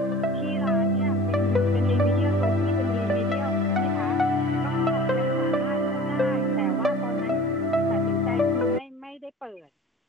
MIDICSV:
0, 0, Header, 1, 4, 480
1, 0, Start_track
1, 0, Key_signature, 1, "major"
1, 0, Tempo, 441176
1, 1693, Time_signature, 4, 2, 24, 8
1, 9574, End_track
2, 0, Start_track
2, 0, Title_t, "Synth pluck"
2, 0, Program_c, 0, 84
2, 0, Note_on_c, 0, 74, 101
2, 222, Note_off_c, 0, 74, 0
2, 256, Note_on_c, 0, 76, 82
2, 705, Note_off_c, 0, 76, 0
2, 732, Note_on_c, 0, 76, 78
2, 1409, Note_off_c, 0, 76, 0
2, 1454, Note_on_c, 0, 74, 88
2, 1681, Note_off_c, 0, 74, 0
2, 1689, Note_on_c, 0, 71, 91
2, 2142, Note_off_c, 0, 71, 0
2, 2172, Note_on_c, 0, 74, 84
2, 2624, Note_off_c, 0, 74, 0
2, 2645, Note_on_c, 0, 76, 77
2, 3326, Note_off_c, 0, 76, 0
2, 3371, Note_on_c, 0, 74, 77
2, 3600, Note_off_c, 0, 74, 0
2, 3607, Note_on_c, 0, 76, 91
2, 4061, Note_off_c, 0, 76, 0
2, 4092, Note_on_c, 0, 78, 85
2, 4543, Note_off_c, 0, 78, 0
2, 4566, Note_on_c, 0, 78, 87
2, 5246, Note_off_c, 0, 78, 0
2, 5297, Note_on_c, 0, 76, 84
2, 5523, Note_off_c, 0, 76, 0
2, 5539, Note_on_c, 0, 72, 91
2, 5987, Note_off_c, 0, 72, 0
2, 6022, Note_on_c, 0, 74, 94
2, 6694, Note_off_c, 0, 74, 0
2, 6739, Note_on_c, 0, 72, 69
2, 6964, Note_off_c, 0, 72, 0
2, 7452, Note_on_c, 0, 74, 104
2, 7904, Note_off_c, 0, 74, 0
2, 7935, Note_on_c, 0, 76, 84
2, 8385, Note_off_c, 0, 76, 0
2, 8413, Note_on_c, 0, 76, 82
2, 9090, Note_off_c, 0, 76, 0
2, 9131, Note_on_c, 0, 74, 85
2, 9360, Note_off_c, 0, 74, 0
2, 9369, Note_on_c, 0, 71, 90
2, 9574, Note_off_c, 0, 71, 0
2, 9574, End_track
3, 0, Start_track
3, 0, Title_t, "Synth texture"
3, 0, Program_c, 1, 99
3, 0, Note_on_c, 1, 59, 81
3, 0, Note_on_c, 1, 67, 74
3, 0, Note_on_c, 1, 76, 93
3, 3572, Note_off_c, 1, 59, 0
3, 3572, Note_off_c, 1, 67, 0
3, 3609, Note_on_c, 1, 83, 76
3, 3610, Note_on_c, 1, 60, 78
3, 7412, Note_off_c, 1, 83, 0
3, 7413, Note_off_c, 1, 60, 0
3, 7454, Note_on_c, 1, 67, 75
3, 7455, Note_on_c, 1, 59, 85
3, 9574, Note_off_c, 1, 59, 0
3, 9574, Note_off_c, 1, 67, 0
3, 9574, Note_off_c, 1, 76, 0
3, 9574, End_track
4, 0, Start_track
4, 0, Title_t, "Ambient pad"
4, 0, Program_c, 2, 92
4, 0, Note_on_c, 2, 43, 76
4, 0, Note_on_c, 2, 55, 73
4, 0, Note_on_c, 2, 62, 74
4, 0, Note_on_c, 2, 64, 88
4, 3574, Note_off_c, 2, 43, 0
4, 3574, Note_off_c, 2, 55, 0
4, 3613, Note_on_c, 2, 55, 71
4, 3614, Note_on_c, 2, 48, 77
4, 7415, Note_off_c, 2, 48, 0
4, 7453, Note_on_c, 2, 43, 81
4, 9574, Note_off_c, 2, 43, 0
4, 9574, Note_off_c, 2, 55, 0
4, 9574, Note_off_c, 2, 62, 0
4, 9574, Note_off_c, 2, 64, 0
4, 9574, End_track
0, 0, End_of_file